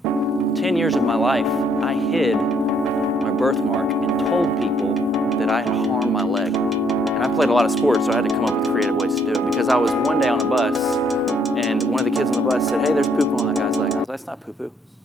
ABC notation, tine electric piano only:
X:1
M:4/4
L:1/16
Q:"Swing 16ths" 1/4=171
K:Dlyd
V:1 name="Tine electric piano"
[A,CDF]8- [A,CDF]2 [A,CDF]4 [A,CDF] z | [A,CDF]8- [A,CDF]2 [A,CDF]4 [A,CDF] z | [A,CDF]8- [A,CDF]2 [A,CDF]4 [A,CDF] z | [A,CDF]8- [A,CDF]2 [A,CDF]4 [A,CEF] z |
[A,CEF]8- [A,CEF]2 [A,CEF]4 [A,CEF] z | [A,CEF]8- [A,CEF]2 [A,CEF]4 [A,CEF] z | [B,CEG]8- [B,CEG]2 [B,CEG]4 [B,CEG] z | [B,CEG]8- [B,CEG]2 [B,CEB] [B,CEG]4- [B,CEG] |
[A,CDF]8- [A,CDF]2 [A,CDF]4 [A,CDF] z | [A,CDF]8- [A,CDF]2 [A,CDF]4 [A,CDF] z |]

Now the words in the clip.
10 years of my life, I hid my birthmark and told people that I had harmed my leg. And I played a lot of sports, so I had to come up with creative ways to do it because I was one day on a bus, and one of the kids on the bus said, Hey, there's poo poo on that guy's leg. And I was like, That's not poo poo.